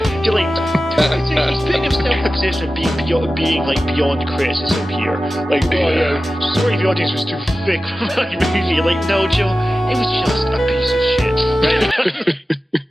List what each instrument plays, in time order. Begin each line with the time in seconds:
0.04 fingered electric bass E2, tonewheel organ G3 B3 C#4 E4, kick, closed hi-hat
0.08 tenor saxophone G4
0.39 tenor saxophone E4
0.67 closed hi-hat
0.98 fingered electric bass B1, tenor saxophone G4, snare, closed hi-hat
1.59 closed hi-hat
1.91 fingered electric bass C#2, kick, closed hi-hat
2.53 closed hi-hat
2.83 fingered electric bass D#2, snare, closed hi-hat
3.45 closed hi-hat
3.75 fingered electric bass E2, tonewheel organ B3 D4 F#4 G#4, kick, closed hi-hat
4.38 closed hi-hat
4.69 fingered electric bass F#2, snare, closed hi-hat
5.31 closed hi-hat
5.62 fingered electric bass E2, kick, closed hi-hat
6.24 closed hi-hat
6.55 fingered electric bass G#2, snare, closed hi-hat
7.17 closed hi-hat
7.47 fingered electric bass F#2, tonewheel organ A3 C#4 E4 G#5, kick, closed hi-hat
8.09 closed hi-hat
8.40 fingered electric bass E2, tenor saxophone F#4, snare, closed hi-hat
8.73 tenor saxophone E4
9.02 closed hi-hat
9.32 fingered electric bass A1, tenor saxophone F#4, kick, closed hi-hat
9.95 closed hi-hat
10.25 fingered electric bass C2, tenor saxophone A4, snare, closed hi-hat
10.58 tenor saxophone B4
10.87 tenor saxophone B4, closed hi-hat
11.18 fingered electric bass B1, tonewheel organ B3 C#4 D#4 F#5, tenor saxophone A4, kick, closed hi-hat
11.81 tenor saxophone G4, closed hi-hat